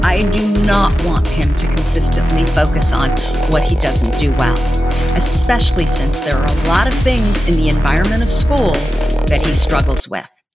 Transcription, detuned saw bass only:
0, 0, Header, 1, 2, 480
1, 0, Start_track
1, 0, Tempo, 348837
1, 41, Time_signature, 4, 2, 24, 8
1, 13760, End_track
2, 0, Start_track
2, 0, Title_t, "Detuned saw bass"
2, 0, Program_c, 0, 39
2, 0, Note_on_c, 0, 27, 95
2, 501, Note_off_c, 0, 27, 0
2, 760, Note_on_c, 0, 27, 94
2, 1461, Note_off_c, 0, 27, 0
2, 1480, Note_on_c, 0, 27, 94
2, 1941, Note_off_c, 0, 27, 0
2, 1961, Note_on_c, 0, 28, 95
2, 3142, Note_off_c, 0, 28, 0
2, 3160, Note_on_c, 0, 28, 98
2, 4341, Note_off_c, 0, 28, 0
2, 5801, Note_on_c, 0, 28, 99
2, 6982, Note_off_c, 0, 28, 0
2, 7001, Note_on_c, 0, 28, 96
2, 7840, Note_off_c, 0, 28, 0
2, 7840, Note_on_c, 0, 27, 96
2, 8182, Note_off_c, 0, 27, 0
2, 8201, Note_on_c, 0, 28, 96
2, 8422, Note_off_c, 0, 28, 0
2, 8680, Note_on_c, 0, 28, 95
2, 9381, Note_off_c, 0, 28, 0
2, 9400, Note_on_c, 0, 28, 92
2, 9621, Note_off_c, 0, 28, 0
2, 9641, Note_on_c, 0, 27, 97
2, 10822, Note_off_c, 0, 27, 0
2, 10840, Note_on_c, 0, 27, 98
2, 12021, Note_off_c, 0, 27, 0
2, 13481, Note_on_c, 0, 27, 98
2, 13760, Note_off_c, 0, 27, 0
2, 13760, End_track
0, 0, End_of_file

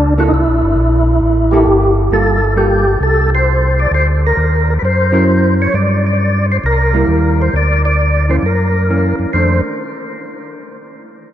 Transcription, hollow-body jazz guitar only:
0, 0, Header, 1, 2, 480
1, 0, Start_track
1, 0, Tempo, 450450
1, 340, Time_signature, 4, 2, 24, 8
1, 12078, End_track
2, 0, Start_track
2, 0, Title_t, "Hollow-body jazz guitar"
2, 0, Program_c, 0, 26
2, 192, Note_on_c, 0, 58, 80
2, 199, Note_on_c, 0, 64, 74
2, 206, Note_on_c, 0, 69, 84
2, 329, Note_off_c, 0, 58, 0
2, 332, Note_off_c, 0, 64, 0
2, 336, Note_off_c, 0, 69, 0
2, 1624, Note_on_c, 0, 58, 78
2, 1631, Note_on_c, 0, 64, 78
2, 1638, Note_on_c, 0, 69, 78
2, 2226, Note_off_c, 0, 58, 0
2, 2229, Note_off_c, 0, 64, 0
2, 2232, Note_off_c, 0, 69, 0
2, 2260, Note_on_c, 0, 55, 52
2, 2263, Note_on_c, 0, 58, 57
2, 2269, Note_on_c, 0, 65, 62
2, 2273, Note_on_c, 0, 69, 64
2, 2546, Note_off_c, 0, 55, 0
2, 2548, Note_off_c, 0, 58, 0
2, 2551, Note_off_c, 0, 65, 0
2, 2553, Note_off_c, 0, 69, 0
2, 2727, Note_on_c, 0, 55, 49
2, 2738, Note_on_c, 0, 58, 56
2, 2739, Note_on_c, 0, 69, 62
2, 2745, Note_on_c, 0, 65, 58
2, 3019, Note_off_c, 0, 55, 0
2, 3025, Note_off_c, 0, 58, 0
2, 3026, Note_off_c, 0, 69, 0
2, 3028, Note_off_c, 0, 65, 0
2, 5456, Note_on_c, 0, 54, 73
2, 5461, Note_on_c, 0, 61, 77
2, 5471, Note_on_c, 0, 64, 78
2, 5472, Note_on_c, 0, 70, 87
2, 6061, Note_off_c, 0, 54, 0
2, 6064, Note_off_c, 0, 61, 0
2, 6069, Note_off_c, 0, 64, 0
2, 6069, Note_off_c, 0, 70, 0
2, 7388, Note_on_c, 0, 55, 67
2, 7396, Note_on_c, 0, 58, 62
2, 7402, Note_on_c, 0, 64, 66
2, 7989, Note_off_c, 0, 55, 0
2, 7993, Note_off_c, 0, 58, 0
2, 7996, Note_off_c, 0, 64, 0
2, 8833, Note_on_c, 0, 52, 59
2, 8843, Note_on_c, 0, 58, 59
2, 8843, Note_on_c, 0, 61, 60
2, 8968, Note_off_c, 0, 52, 0
2, 8972, Note_off_c, 0, 58, 0
2, 8973, Note_off_c, 0, 61, 0
2, 9479, Note_on_c, 0, 52, 53
2, 9487, Note_on_c, 0, 58, 47
2, 9488, Note_on_c, 0, 61, 53
2, 9949, Note_off_c, 0, 52, 0
2, 9953, Note_off_c, 0, 58, 0
2, 9953, Note_off_c, 0, 61, 0
2, 9959, Note_on_c, 0, 51, 55
2, 9965, Note_on_c, 0, 57, 57
2, 9969, Note_on_c, 0, 62, 62
2, 10239, Note_off_c, 0, 51, 0
2, 10242, Note_off_c, 0, 57, 0
2, 10244, Note_off_c, 0, 62, 0
2, 12078, End_track
0, 0, End_of_file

